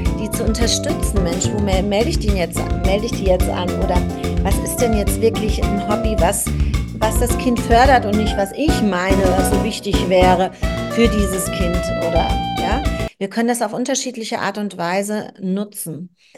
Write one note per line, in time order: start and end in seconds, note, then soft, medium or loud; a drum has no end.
0.05 0.18 A#1 medium
0.05 0.60 D3 medium
0.05 0.60 G3 medium
0.05 0.61 C4 medium
0.05 0.61 E4 medium
0.05 0.20 A4 medium
0.05 kick loud
0.05 cross-stick medium
0.05 closed hi-hat medium
0.21 0.34 A#4 medium
0.33 0.46 A#1 medium
0.33 0.47 C5 medium
0.33 cross-stick medium
0.33 closed hi-hat medium
0.47 1.28 E5 medium
0.47 muted fretless electric bass stroke soft
0.47 kick medium
0.61 0.90 G2 loud
0.61 kick medium
0.61 cross-stick medium
0.61 closed hi-hat medium
0.89 1.02 A#1 medium
0.89 1.07 D3 medium
0.89 1.07 G3 medium
0.89 1.07 C4 medium
0.89 1.08 F4 medium
0.89 cross-stick medium
0.89 closed hi-hat medium
1.03 kick medium
1.03 closed hi-hat soft
1.16 1.30 A#1 medium
1.16 1.89 D3 medium
1.16 1.89 G3 medium
1.16 1.89 C4 medium
1.16 1.90 G4 medium
1.16 1.42 D5 medium
1.16 kick loud
1.16 high tom medium
1.31 snare medium
1.44 1.57 A#2 medium
1.44 1.71 A5 medium
1.44 mid tom medium
1.58 muted fretless electric bass stroke soft
1.58 floor tom medium
1.72 1.85 A#1 medium
1.72 kick medium
1.72 cross-stick medium
1.72 closed hi-hat medium
1.87 muted fretless electric bass stroke soft
2.00 2.28 D2 medium
2.00 cross-stick medium
2.00 closed hi-hat medium
2.15 kick medium
2.28 2.54 A#1 loud
2.28 kick loud
2.28 cross-stick medium
2.28 closed hi-hat medium
2.42 closed hi-hat soft
2.55 2.81 A1 medium
2.55 2.74 D3 medium
2.55 2.74 G3 medium
2.55 2.74 C4 medium
2.55 2.74 F4 medium
2.55 2.84 F5 medium
2.55 cross-stick medium
2.55 closed hi-hat medium
2.70 kick medium
2.83 2.97 A#1 medium
2.83 3.47 D3 medium
2.83 3.48 G3 medium
2.83 3.48 C4 medium
2.83 3.48 F4 medium
2.83 3.37 D5 medium
2.83 kick medium
2.83 cross-stick medium
2.83 closed hi-hat medium
2.99 closed hi-hat soft
3.12 3.24 A#1 medium
3.12 cross-stick medium
3.12 closed hi-hat medium
3.26 kick medium
3.26 closed hi-hat soft
3.40 3.65 G2 medium
3.40 3.67 F5 medium
3.40 kick loud
3.40 cross-stick medium
3.40 closed hi-hat medium
3.67 3.80 F2 medium
3.67 3.95 E5 medium
3.67 cross-stick medium
3.67 closed hi-hat medium
3.81 3.99 D3 medium
3.81 4.00 G3 medium
3.81 4.00 C4 medium
3.81 4.00 F4 medium
3.81 kick medium
3.81 closed hi-hat soft
3.95 4.08 F2 loud
3.95 4.23 D5 medium
3.95 kick medium
3.95 cross-stick medium
3.95 closed hi-hat medium
4.09 4.36 D3 medium
4.09 4.37 G3 medium
4.09 4.37 C4 medium
4.09 4.37 F4 medium
4.09 closed hi-hat soft
4.23 4.49 F2 loud
4.23 cross-stick medium
4.23 closed hi-hat medium
4.37 kick medium
4.51 4.64 A#1 medium
4.51 5.06 D3 medium
4.51 5.06 G3 medium
4.51 5.06 C4 medium
4.51 5.06 E4 medium
4.51 kick loud
4.51 cross-stick medium
4.51 closed hi-hat medium
4.78 4.91 A#1 medium
4.78 5.05 F5 medium
4.78 cross-stick medium
4.78 closed hi-hat medium
4.93 muted fretless electric bass stroke soft
4.93 kick medium
5.07 5.36 G2 medium
5.07 5.59 D5 medium
5.07 kick medium
5.07 cross-stick medium
5.07 closed hi-hat medium
5.33 5.47 A#1 medium
5.33 5.52 D3 medium
5.33 5.52 G3 medium
5.33 5.52 C4 medium
5.33 5.52 G4 medium
5.33 cross-stick medium
5.33 closed hi-hat medium
5.48 kick medium
5.48 closed hi-hat soft
5.61 5.75 A#1 loud
5.61 6.34 D3 medium
5.61 6.35 G3 medium
5.61 6.35 C4 medium
5.61 6.35 F4 medium
5.61 5.89 F5 medium
5.61 kick loud
5.61 cross-stick medium
5.61 closed hi-hat medium
5.77 closed hi-hat soft
5.90 6.03 A#2 medium
5.90 6.17 E5 medium
5.90 cross-stick medium
5.90 closed hi-hat medium
6.04 muted fretless electric bass stroke soft
6.04 kick medium
6.04 closed hi-hat soft
6.18 6.31 A#1 medium
6.18 6.35 D5 medium
6.18 kick medium
6.18 cross-stick medium
6.18 closed hi-hat medium
6.32 muted fretless electric bass stroke soft
6.46 6.74 D2 medium
6.46 cross-stick medium
6.46 closed hi-hat medium
6.60 kick medium
6.74 6.99 A#1 loud
6.74 kick loud
6.74 cross-stick medium
6.74 closed hi-hat medium
6.88 closed hi-hat soft
7.01 7.27 A1 medium
7.01 7.19 D3 medium
7.01 7.19 G3 medium
7.01 7.19 C4 medium
7.01 7.20 F4 medium
7.01 7.15 D5 medium
7.01 cross-stick medium
7.01 closed hi-hat medium
7.16 7.29 B4 medium
7.16 kick medium
7.29 7.42 A#1 medium
7.29 7.93 D3 medium
7.29 7.93 G3 medium
7.29 7.93 C4 medium
7.29 7.44 F4 medium
7.29 7.44 C5 medium
7.29 kick medium
7.29 cross-stick medium
7.29 closed hi-hat medium
7.43 closed hi-hat soft
7.57 7.70 A#1 medium
7.57 7.71 A4 medium
7.57 cross-stick medium
7.57 closed hi-hat medium
7.71 7.85 C5 medium
7.71 kick medium
7.71 closed hi-hat soft
7.85 8.10 G2 medium
7.85 7.99 D5 medium
7.85 kick loud
7.85 cross-stick medium
7.85 closed hi-hat medium
8.01 8.13 E5 medium
8.13 8.26 F2 medium
8.13 8.27 F5 medium
8.13 cross-stick medium
8.13 closed hi-hat medium
8.26 8.40 D3 medium
8.26 8.40 G3 medium
8.26 8.40 C4 medium
8.26 8.40 D4 medium
8.26 kick medium
8.26 closed hi-hat soft
8.30 8.42 G5 medium
8.68 8.79 B1 loud
8.68 8.77 F#3 loud
8.68 8.77 A3 medium
8.68 8.77 B3 medium
8.68 8.78 B4 loud
8.68 8.78 D#5 medium
8.68 8.78 F#5 medium
8.68 kick medium
8.68 snare medium
9.10 9.20 B1 medium
9.10 9.19 F#3 loud
9.10 9.19 A3 loud
9.10 9.19 B3 loud
9.10 9.19 B4 loud
9.10 9.19 D#5 medium
9.10 9.19 F#5 medium
9.10 kick medium
9.10 snare medium
9.23 9.34 B1 medium
9.23 9.32 F#3 medium
9.23 9.33 A3 medium
9.23 9.33 B3 medium
9.23 9.33 B4 medium
9.23 9.33 D#5 medium
9.23 9.33 F#5 medium
9.23 kick medium
9.23 snare medium
9.37 9.48 B1 loud
9.37 9.47 F#3 loud
9.37 9.47 A3 loud
9.37 9.46 B3 loud
9.37 9.47 B4 medium
9.37 9.47 D#5 medium
9.37 9.47 F#5 medium
9.37 kick medium
9.37 snare medium
9.51 9.62 B1 medium
9.51 9.61 F#3 medium
9.51 9.60 A3 loud
9.51 9.60 B3 medium
9.51 9.61 B4 medium
9.51 9.61 D#5 medium
9.51 9.61 F#5 medium
9.51 kick loud
9.51 snare medium
9.93 10.04 B1 loud
9.93 10.02 F#3 medium
9.93 10.02 A3 loud
9.93 10.02 B3 loud
9.93 10.03 B4 loud
9.93 10.02 D#5 medium
9.93 10.02 F#5 medium
9.93 kick medium
9.93 snare loud
10.20 10.32 B1 loud
10.20 10.30 F#3 medium
10.20 10.30 A3 medium
10.20 10.29 B3 loud
10.20 10.30 B4 medium
10.20 10.30 D#5 medium
10.20 10.31 F#5 medium
10.20 kick medium
10.20 snare medium
10.61 10.76 A#1 medium
10.61 11.08 E3 medium
10.61 11.08 A3 medium
10.61 11.08 D4 medium
10.61 11.08 G4 medium
10.61 10.89 E5 medium
10.61 kick medium
10.61 cross-stick medium
10.61 crash medium
10.77 11.02 A#2 medium
10.77 cross-stick medium
10.90 11.47 D5 medium
10.90 closed hi-hat soft
11.04 11.30 A#1 medium
11.04 kick medium
11.04 cross-stick medium
11.04 closed hi-hat soft
11.19 kick loud
11.19 closed hi-hat medium
11.31 11.78 E3 medium
11.31 11.78 A3 medium
11.31 11.78 D4 medium
11.31 11.78 G4 medium
11.31 muted fretless electric bass stroke soft
11.31 cross-stick medium
11.46 11.59 A#1 medium
11.46 12.14 E5 loud
11.46 closed hi-hat soft
11.60 11.73 A#1 medium
11.60 kick medium
11.60 cross-stick medium
11.74 kick medium
11.74 cross-stick medium
11.74 closed hi-hat medium
11.89 12.14 A#1 medium
12.01 12.38 E3 medium
12.01 12.39 D4 medium
12.01 12.38 A4 medium
12.01 12.39 A#4 medium
12.01 cross-stick medium
12.01 closed hi-hat medium
12.15 12.29 A#1 medium
12.15 12.54 G5 loud
12.15 kick medium
12.15 closed hi-hat soft
12.29 12.55 A#1 medium
12.29 kick medium
12.29 cross-stick medium
12.29 closed hi-hat medium
12.43 closed hi-hat soft
12.55 12.71 A#2 medium
12.55 12.85 E3 medium
12.55 12.85 A3 medium
12.55 12.85 D4 medium
12.55 12.85 G4 medium
12.55 12.85 G5 loud
12.55 cross-stick medium
12.55 closed hi-hat medium
12.71 muted fretless electric bass stroke soft
12.71 kick medium
12.71 closed hi-hat soft
12.84 12.98 A#1 medium
12.84 13.08 E5 medium
12.84 kick medium
12.84 cross-stick medium
12.84 closed hi-hat medium
12.99 13.08 A#1 medium
12.99 13.08 E3 medium
12.99 13.08 A3 medium
12.99 13.08 D4 medium
12.99 13.08 G4 medium
12.99 cross-stick medium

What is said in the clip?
die zu unterstützen. Mensch, wo melde ich den jetzt, melde ich die jetzt an? Oder was ist denn jetzt wirklich ein Hobby, was, was das Kind fördert und nicht, was ich meine, was so wichtig wäre für dieses Kind oder ja, wir können das auf unterschiedliche Art und Weise nutzen.